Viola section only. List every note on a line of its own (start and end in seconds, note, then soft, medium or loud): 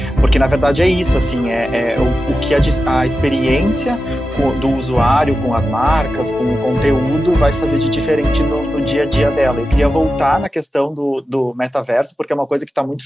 0.19 0.46 C5 medium
0.49 0.57 C5 medium
0.80 0.88 C5 soft
1.09 1.36 C5 medium
1.68 1.76 C5 medium
1.97 2.25 C5 medium
2.27 2.35 C5 medium
2.57 2.85 C5 medium
2.88 2.96 C5 soft
3.17 3.25 C5 soft
3.47 3.75 C5 medium
4.08 4.16 C5 medium
4.37 4.64 C5 medium
4.67 4.75 C5 medium
4.96 5.24 C#5 medium
5.26 5.34 E5 medium
5.56 5.64 C#5 soft
5.87 6.15 C#5 medium
6.48 6.56 C#5 soft
6.76 7.03 C#5 medium
7.07 7.15 E5 medium
7.35 7.62 C#5 medium
7.67 7.75 E5 soft
7.95 8.03 C#5 soft
8.25 8.52 C#5 medium
8.84 8.92 C#5 medium
9.14 9.41 C#5 medium
9.43 9.51 E5 medium
9.72 9.99 G#4 medium
10.01 10.09 G#4 soft
10.30 10.38 G#4 soft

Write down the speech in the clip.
porque na verdade é isso, assim, é, é o, o que a, a experiência do usuário com as marcas, com o conteúdo, vai fazer de diferente no, no dia a dia dela. Eu queria voltar na questão do, do metaverso, porque é uma coisa que está muito